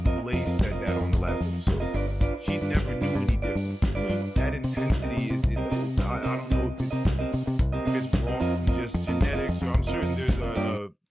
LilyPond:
<<
  \new Staff \with { instrumentName = "Clean electric guitar" } { \time 4/4 \key c \minor \tempo 4 = 111 <c' f' bes' ees''>16 r16 <c' f' bes' ees''>16 <c' f' bes' ees''>16 r16 <c' f' bes' ees''>16 <c' f' bes' ees''>16 r8 <c' f' bes' ees''>16 r8. <c' f' bes' ees''>16 <d' f' b' d''>16 r16 | <d' f' b' d''>16 r16 <d' f' b' d''>16 <d' f' b' d''>16 r16 <d' f' b' d''>16 <d' f' b' d''>16 r8 <d' f' b' d''>16 r8. <d' f' b' d''>16 <d' f' b' d''>16 r16 | <c' g' bes' ees''>16 r8 <c' g' bes' ees''>16 r16 <c' g' bes' ees''>16 r8. <c' g' bes' ees''>16 <c' g' bes' ees''>16 r8 <c' g' bes' ees''>16 <c' g' bes' ees''>16 r16 | <c' g' bes' ees''>16 r8 <c' g' bes' ees''>16 r16 <c' g' bes' ees''>16 r8. <c' g' bes' ees''>16 <c' g' bes' ees''>16 r8 <c' g' bes' ees''>16 <c' f' bes' ees''>16 r16 |
<c' f' bes' ees''>16 r8 <c' f' bes' ees''>16 r16 <c' f' bes' ees''>16 r8. <c' f' bes' ees''>16 <c' f' bes' ees''>16 r8 <c' f' bes' ees''>16 <bes f' g' d''>16 r16 | }
  \new Staff \with { instrumentName = "Fingered electric bass" } { \clef bass \time 4/4 \key c \minor f,8 f,16 f,16 f,,8 f,16 f,16 f,,8 f,8 f,,8 g,,8~ | g,,8 g,16 g,16 g,,8 g,16 g,16 g,,8 g,8 g,,8 g,8 | c,8 c16 c16 c,8 c16 c16 c,8 c8 c,8 c8 | c,8 c16 c16 c,8 c16 c16 c,8 c8 c,8 f,8~ |
f,8 f,16 f,16 f,,8 f,16 f,16 f,,8 f,8 f,,8 g,8 | }
  \new DrumStaff \with { instrumentName = "Drums" } \drummode { \time 4/4 <hh bd>8 hho8 <hh bd sn>8 hho8 <hh bd>8 hho8 <hh bd sn>8 hho8 | <hh bd>8 hho8 <hh bd sn>8 hho8 <hh bd>8 hho8 <hh bd sn>8 hho8 | <hh bd>8 hho8 <hh bd sn>8 hho8 <hh bd>8 hho8 <hh bd sn>8 hho8 | <hh bd>8 hho8 <hh bd sn>8 hho8 <hh bd>8 hho8 <hh bd sn>8 hho8 |
<hh bd>8 hho8 <hh bd sn>8 hho8 <hh bd>8 hho8 <hh bd sn>8 hho8 | }
>>